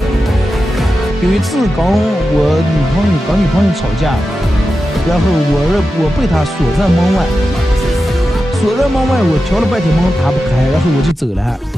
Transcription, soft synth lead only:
Already playing: A4
0.83 A4
1.93 C5
2.48 E5
3.04 E5
4.13 D5
5.23 D5
6.33 G4
6.88 B4
7.16 B4
8.54 A4
9.09 C5
9.64 C5
10.74 G4

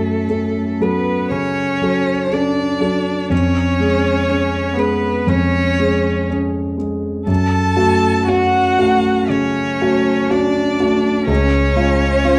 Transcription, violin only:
Already playing: A4
0.82 B4
1.32 C#5
2.34 D5
3.33 C#5
4.79 B4
5.29 C#5
7.30 A5
8.29 F#5
9.30 C#5
10.31 D5
11.28 C#5

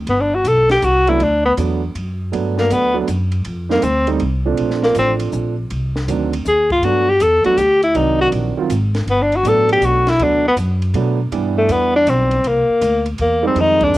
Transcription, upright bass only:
0.07 G1
0.44 B1
0.82 C2
1.20 D2
1.57 E2
1.95 F#2
2.33 G2
2.70 D2
3.08 F#2
3.46 F2
3.83 D2
4.20 C2
4.58 A#1
4.95 A1
5.33 A#1
5.70 C2
6.08 D2
6.46 D#2
6.82 G2
7.20 E2
7.45 muted upright bass stroke
7.57 D2
7.94 C2
8.32 A#1
8.58 muted upright bass stroke
8.70 G#1
9.06 G1
9.43 A1
9.81 B1
10.20 D2
10.56 F#2
10.94 B2
11.31 G2
11.69 E2
12.06 B1
12.44 C2
12.69 muted upright bass stroke
12.81 D2
13.19 E2
13.55 F2

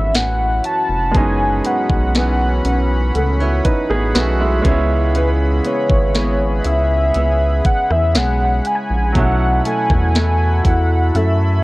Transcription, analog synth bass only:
Already playing: G#1
0.14 A1
0.89 F1
1.15 F#1
1.90 B1
2.65 B1
3.15 C#2
3.90 A1
4.15 B1
4.65 C#2
5.90 G#1
6.66 C#2
7.16 C#2
7.91 E2
8.15 B1
8.90 A#1
9.15 B1
9.90 E2
10.65 E2
11.15 F#2

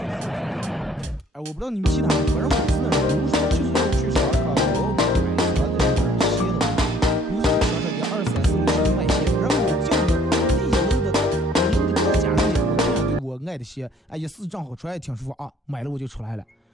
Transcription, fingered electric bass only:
1.86 D#2
2.27 D2
2.69 D#2
2.92 C2
3.10 D2
3.34 D#2
3.51 E2
3.93 C2
4.34 A#1
4.58 D2
4.75 C2
4.99 A#1
5.15 F2
5.57 D#2
5.80 C2
5.98 A#1
6.22 G#1
6.39 A#1
6.62 A1
6.79 A#1
7.03 A#1
7.45 A#1
7.62 A#1
8.44 D#2
8.86 C2
9.27 A#1
9.67 D2
9.91 D#2
10.08 E2
10.50 C2
10.91 G1
11.32 D#2
11.56 E2
11.73 F2
12.15 D#2
12.56 A#1
12.96 G#1

